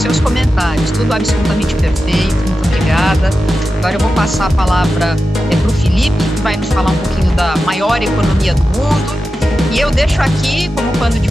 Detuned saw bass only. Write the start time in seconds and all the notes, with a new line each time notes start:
0.10 G#1
0.43 G#1
0.94 G#1
1.62 D#1
1.96 G#1
2.30 G#1
3.15 G#1
3.66 G#1
4.33 D#1
5.86 G#1
6.37 G#1
7.05 D#1
7.89 G#1
8.57 G#1
9.08 G#1
9.76 D#1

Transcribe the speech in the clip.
seus comentários. Tudo absolutamente perfeito. Muito obrigada. Agora eu vou passar a palavra é, para o Felipe, que vai nos falar um pouquinho da maior economia do mundo. E eu deixo aqui, como pano de